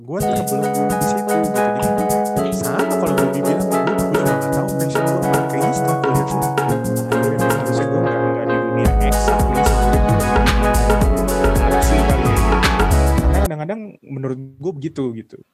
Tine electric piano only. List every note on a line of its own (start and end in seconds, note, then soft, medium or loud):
0.19 0.53 G#3 medium
0.19 0.54 G#4 medium
0.19 0.54 B4 medium
0.19 0.55 D#5 medium
0.19 0.55 F#5 medium
0.61 0.83 G#3 medium
0.61 0.84 G#4 medium
0.61 0.84 B4 medium
0.61 0.85 D#5 medium
0.66 0.85 F#5 medium
0.89 1.21 G#3 medium
0.89 1.22 G#4 medium
0.89 1.22 B4 medium
0.89 1.23 D#5 medium
0.89 1.23 G#5 medium
1.27 1.50 G#3 medium
1.27 1.51 G#4 medium
1.27 1.51 B4 medium
1.27 1.52 D#5 medium
1.31 1.52 F#5 medium
1.54 1.88 G#3 medium
1.54 1.89 G#4 medium
1.54 1.89 B4 medium
1.54 1.90 D#5 medium
1.58 1.90 G#5 loud
1.97 2.29 G#3 medium
1.97 2.30 G#4 medium
1.97 2.30 B4 medium
1.97 2.31 D#5 medium
2.01 2.31 F#5 medium
2.35 2.69 F#3 medium
2.35 2.70 C#4 medium
2.35 2.70 G#4 medium
2.35 2.71 A4 medium
2.35 2.71 E5 medium
2.78 2.99 F#3 medium
2.78 3.00 C#4 medium
2.78 3.00 G#4 medium
2.78 3.01 A4 medium
2.78 3.01 E5 medium
3.05 3.37 F#3 medium
3.05 3.38 C#4 medium
3.05 3.38 G#4 medium
3.05 3.39 A4 medium
3.09 3.39 B4 medium
3.44 3.67 F#3 medium
3.44 3.67 C#4 medium
3.44 3.68 G#4 medium
3.44 3.68 A4 medium
3.44 3.69 D#5 medium
3.71 4.05 F#3 medium
3.71 4.05 C#4 medium
3.71 4.06 G#4 medium
3.71 4.06 A4 medium
3.71 4.07 E5 loud
4.13 4.25 F#3 medium
4.13 4.24 C#4 medium
4.13 4.26 G#4 medium
4.13 4.27 A4 medium
4.17 4.26 B4 medium
4.24 4.79 C#3 medium
4.24 4.80 C#4 medium
4.24 4.80 E4 medium
4.24 4.81 B4 medium
4.28 4.81 D#5 loud
4.94 5.16 C#3 medium
4.94 5.16 C#4 medium
4.94 5.17 E4 medium
4.94 5.17 B4 medium
4.94 5.18 D#5 loud
5.21 5.53 C#3 medium
5.21 5.54 C#4 medium
5.21 5.54 E4 medium
5.21 5.55 B4 medium
5.25 5.55 F#5 medium
5.60 5.83 C#3 medium
5.60 5.83 C#4 medium
5.60 5.84 E4 medium
5.60 5.84 B4 medium
5.60 5.85 F#5 loud
5.89 6.03 C#6 medium
6.04 6.15 B5 medium
6.16 6.30 A#5 medium
6.31 6.42 G#5 medium
6.43 6.57 F#5 medium
6.58 6.84 G#5 medium
6.68 7.02 A#2 medium
6.68 7.02 A#3 medium
6.68 7.03 C#4 medium
6.68 7.03 G#4 medium
6.68 7.04 C5 medium
7.11 7.32 A#2 medium
7.11 7.32 A#3 medium
7.11 7.33 C#4 medium
7.11 7.33 G#4 medium
7.11 7.34 C5 medium
7.38 7.70 A#2 medium
7.38 7.70 A#3 medium
7.38 7.71 C#4 medium
7.38 7.71 G#4 medium
7.38 7.72 C5 medium
7.76 7.99 A#2 medium
7.76 8.00 A#3 medium
7.76 8.00 C#4 medium
7.76 8.00 G#4 medium
7.76 8.01 C#5 medium
8.03 8.37 A#2 medium
8.03 8.37 A#3 medium
8.03 8.38 C#4 medium
8.03 8.38 G#4 medium
8.07 8.39 C5 loud
8.45 8.78 A#2 medium
8.45 8.78 A#3 medium
8.45 8.79 C#4 medium
8.45 8.79 G#4 medium
8.49 8.80 C5 medium
8.84 9.07 G#3 medium
8.84 9.08 G#4 medium
8.84 9.08 B4 medium
8.84 9.09 D#5 medium
8.88 9.09 F#5 medium
9.11 9.45 G#3 medium
9.11 9.45 G#4 medium
9.11 9.46 B4 medium
9.11 9.46 D#5 medium
9.15 9.47 G#5 loud
9.54 9.86 G#3 medium
9.54 9.86 G#4 medium
9.54 9.87 B4 medium
9.54 9.87 D#5 medium
9.58 9.88 F#5 loud
9.92 10.15 G#3 medium
9.92 10.16 G#4 medium
9.92 10.16 B4 medium
9.92 10.17 D#5 medium
9.92 10.17 G#5 medium
10.19 10.53 G#3 medium
10.19 10.54 G#4 medium
10.19 10.54 B4 medium
10.19 10.55 D#5 medium
10.23 10.55 G#5 loud
10.62 10.94 G#3 medium
10.62 10.95 G#4 medium
10.62 10.95 B4 medium
10.62 10.96 D#5 medium
10.62 10.96 G#5 medium
11.00 11.23 F#3 medium
11.00 11.24 C#4 medium
11.00 11.24 G#4 medium
11.00 11.25 A4 medium
11.04 11.25 E5 medium
11.27 11.61 F#3 medium
11.27 11.62 C#4 medium
11.27 11.62 G#4 medium
11.27 11.63 A4 medium
11.27 11.63 B4 loud
11.70 12.02 F#3 medium
11.70 12.03 C#4 medium
11.70 12.03 G#4 medium
11.70 12.04 A4 medium
11.70 12.04 F#5 loud
12.26 12.37 D#6 medium
12.37 12.52 C#6 medium
12.53 12.64 A5 medium
12.65 12.79 G#5 medium
12.80 13.06 F#5 medium
12.89 13.35 C#3 medium
12.89 13.36 C#4 medium
12.89 13.36 E4 medium
12.89 13.37 B4 medium
12.93 13.37 D#5 loud